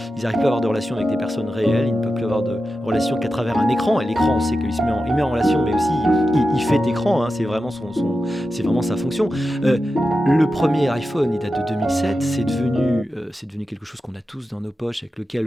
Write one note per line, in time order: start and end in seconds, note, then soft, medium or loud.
0.00 1.61 A#2 soft
0.00 0.33 C#5 medium
0.00 0.32 F5 medium
0.00 3.49 A#5 medium
0.34 0.98 A#3 soft
0.34 0.98 C#4 soft
0.34 1.62 C#5 medium
0.34 1.01 F5 medium
0.97 1.63 A#3 soft
0.97 1.60 D#5 medium
1.01 1.64 C#4 soft
1.64 4.15 A#2 medium
1.64 2.89 F4 medium
1.64 2.31 C#5 medium
2.29 2.88 C5 medium
2.92 3.53 A#3 soft
2.92 3.54 C#4 soft
2.92 4.16 C#5 medium
2.92 3.49 F5 medium
3.49 3.55 A#5 medium
3.54 4.17 A#3 soft
3.54 4.17 C#4 soft
3.54 4.20 G#5 medium
4.16 6.65 D#2 medium
4.16 5.08 F#5 medium
4.16 4.81 A#5 loud
4.79 5.09 F5 medium
5.09 5.39 F#5 medium
5.40 6.04 F#3 soft
5.40 6.04 A#3 soft
5.40 6.04 D#4 soft
5.40 6.65 A#4 medium
5.40 5.74 F#5 medium
5.72 6.06 G#5 medium
6.04 6.67 F#3 medium
6.04 6.68 A#3 soft
6.04 6.68 D#4 medium
6.04 6.38 F#5 medium
6.35 6.65 G#5 medium
6.67 9.27 A#2 medium
6.67 8.60 C#5 medium
6.67 8.59 A#5 medium
7.96 8.61 F3 soft
7.96 8.61 A#3 soft
7.96 8.62 C#4 medium
8.64 9.29 F3 soft
8.64 9.29 A#3 soft
8.64 9.30 C#4 soft
9.30 11.81 C#3 soft
9.63 10.88 G#3 soft
9.95 11.19 F3 soft
9.95 10.03 F5 medium
9.95 10.03 A#5 medium
10.02 10.09 G#5 medium
10.11 10.27 F#5 medium
10.11 10.26 A#5 medium
10.26 11.23 G#4 soft
10.26 10.58 F#5 soft
10.26 10.58 A#5 medium
10.59 11.81 C#4 soft
10.59 11.50 F5 medium
10.59 11.56 G#5 medium
11.24 11.84 G#4 soft
11.52 11.83 D#5 medium
11.52 11.82 F#5 medium
11.82 13.05 F#2 soft
11.82 12.73 C#5 medium
11.82 12.79 F5 medium
12.16 13.05 C#3 soft
12.47 13.05 A#3 soft
12.76 13.05 F4 soft
12.76 13.05 C5 soft
12.76 13.05 D#5 medium